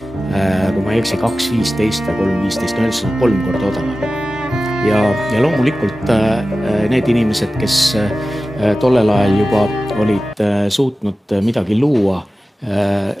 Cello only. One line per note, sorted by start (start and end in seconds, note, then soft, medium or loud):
0.15 0.88 G#3 medium
0.86 1.13 A#3 soft
1.12 1.62 C4 medium
1.60 2.55 A#3 medium
2.56 3.02 A#3 medium
3.03 4.04 C4 medium
4.02 4.51 D4 medium
4.51 5.04 F4 medium
5.03 5.54 D#4 medium
5.52 6.01 D#3 medium
6.02 6.76 G3 medium
6.74 7.04 F3 medium
7.03 7.56 D3 medium
7.55 8.88 D#3 soft
9.15 9.39 D#3 soft
9.40 9.64 D#3 soft
9.66 9.90 D#3 soft
9.92 10.16 D#3 soft
10.17 10.33 D#3 soft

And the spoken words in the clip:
äh, kui ma ei eksi, kaks viisteist või kolm viisteist, no ühesõnaga kolm korda odavam. ja, ja loomulikult äh, need inimesed, kes tollel ajal juba olid suutnud midagi luua